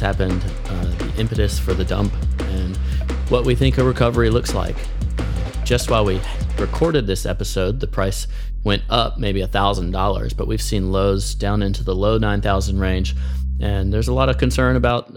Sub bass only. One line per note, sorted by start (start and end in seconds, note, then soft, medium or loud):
0.00 0.21 G1 medium
0.22 0.47 G1 medium
0.48 0.76 D1 medium
0.74 0.99 G1 medium
1.00 1.25 G1 medium
1.35 1.60 C2 medium
1.61 1.86 C2 medium
1.88 2.15 G1 medium
2.14 2.38 C2 medium
2.40 2.65 C2 medium
2.75 3.00 C2 medium
3.01 3.26 C2 medium
3.27 3.55 G1 medium
3.53 3.78 C2 medium
3.79 4.04 C2 medium
4.14 4.39 A1 medium
4.41 4.65 A1 medium
4.66 4.94 E1 medium
4.93 5.17 A1 medium
5.19 5.44 A1 medium
5.54 5.79 A1 loud
5.80 6.05 A1 medium
6.06 6.34 E1 medium
6.32 6.57 A1 medium
6.59 6.83 A1 medium
6.93 9.71 F1 medium
9.72 12.50 G1 medium
12.51 14.90 C2 medium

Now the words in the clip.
happened, uh, the impetus for the dump, and what we think a recovery looks like. Uh, just while we recorded this episode, the price went up maybe a thousand dollars, but we've seen lows down into the low nine thousand range, and there's a lot of concern about